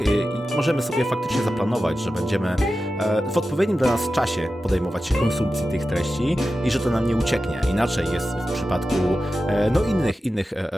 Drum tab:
HH |xxxxxxxxxxxx|xxxxxxxxxxxx|
SD |---o-----o--|---o----oo--|
BD |o-----o----o|o----oo----o|